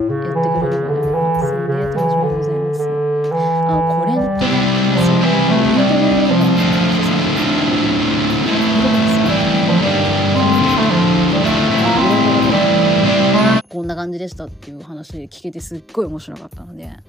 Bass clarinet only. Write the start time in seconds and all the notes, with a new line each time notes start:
Already playing: A2
0.09 C#3
0.35 E3
0.63 C#3
0.89 D3
1.15 E3
1.42 C#3
1.68 C#3
1.96 E3
2.24 D3
2.78 D3
3.32 E3
4.16 G3
4.97 F3
5.24 E3
5.51 A3
5.78 G3
6.31 F3
8.47 A3
9.30 G3
9.69 F3
9.82 G3
10.36 C4
10.78 A3
10.91 F3
11.32 G3
11.44 A3
11.84 A#3
11.98 C4
12.52 G3
13.06 G3
13.33 A3